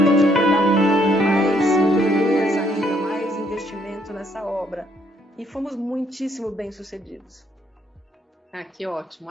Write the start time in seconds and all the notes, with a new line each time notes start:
Already playing: G3 D4 E4 B4 C#5 E5
0.06 C#5
0.21 A4
0.36 B4
0.77 A4
1.20 G4
1.60 F#4
2.00 G4
2.83 B4
3.57 B4
3.68 A4
4.08 F#4
4.48 E4
5.18 B3